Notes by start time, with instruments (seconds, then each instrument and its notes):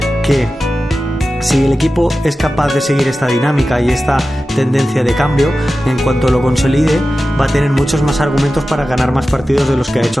Already playing: fingered electric bass A1, grand piano E3 G#3 B3 E4, tine electric piano B3
0.01 alto saxophone E4, hollow-body jazz guitar C#5, closed hi-hat
0.31 tine electric piano C#4, snare, closed hi-hat, shaker
0.60 fingered electric bass A1, tine electric piano B3, alto saxophone D4, hollow-body jazz guitar B4, closed hi-hat
0.91 fingered electric bass A1, alto saxophone G#3, tine electric piano B3, hollow-body jazz guitar E4, kick, snare, closed hi-hat
1.20 fingered electric bass A1, alto saxophone B3, hollow-body jazz guitar F#4, kick, closed hi-hat, shaker
1.51 tine electric piano C#4, snare, closed hi-hat
1.80 tine electric piano E4, closed hi-hat
2.10 tine electric piano E4, snare, closed hi-hat
2.39 fingered electric bass A1, tine electric piano C#3, grand piano E3 F#3 A3, alto saxophone F#4, hollow-body jazz guitar D5, kick, closed hi-hat, shaker
2.68 alto saxophone F#4, hollow-body jazz guitar C#5, closed hi-hat
2.99 tine electric piano D4, snare, closed hi-hat, shaker
3.28 alto saxophone D4, hollow-body jazz guitar B4, tine electric piano C#5, closed hi-hat
3.58 fingered electric bass C#2, alto saxophone A3, tine electric piano C#4, hollow-body jazz guitar E4, kick, closed hi-hat
3.88 fingered electric bass C#2, alto saxophone A3, hollow-body jazz guitar F#4, kick, closed hi-hat, shaker
4.19 tine electric piano D4, snare, closed hi-hat
4.49 fingered electric bass A2, tine electric piano F#4, snare, closed hi-hat
4.78 tine electric piano F#4, closed hi-hat
5.08 fingered electric bass A1, grand piano D3 E3 F#3 B3, tine electric piano B3, alto saxophone D4, hollow-body jazz guitar B4, kick, closed hi-hat, shaker
5.39 alto saxophone D4, hollow-body jazz guitar A4, closed hi-hat
5.68 tine electric piano C#5, snare, closed hi-hat, shaker
5.79 alto saxophone C#4, hollow-body jazz guitar G#4
5.98 fingered electric bass A1, tine electric piano B3, alto saxophone B3, hollow-body jazz guitar G#4, closed hi-hat
6.28 fingered electric bass A1, tine electric piano B3, kick, closed hi-hat
6.58 fingered electric bass A1, alto saxophone E3, hollow-body jazz guitar C#4, kick, closed hi-hat, shaker
6.87 alto saxophone G#3, hollow-body jazz guitar D4, tine electric piano D4, snare, closed hi-hat
7.18 tine electric piano E4, snare, closed hi-hat
7.48 tine electric piano E4, closed hi-hat
7.76 fingered electric bass A1, grand piano D3 F#3 G#3 D4, alto saxophone G#3, tine electric piano B3, hollow-body jazz guitar E4, kick, closed hi-hat, shaker
8.08 closed hi-hat, shaker
8.38 tine electric piano C#4, snare, closed hi-hat
8.68 tine electric piano B3, closed hi-hat
8.98 fingered electric bass D2, tine electric piano B3, closed hi-hat, shaker
9.28 fingered electric bass D2, kick, closed hi-hat, shaker
9.58 tine electric piano D4, snare, closed hi-hat, shaker
9.88 fingered electric bass A2, tine electric piano E4, closed hi-hat, shaker
10.02 snare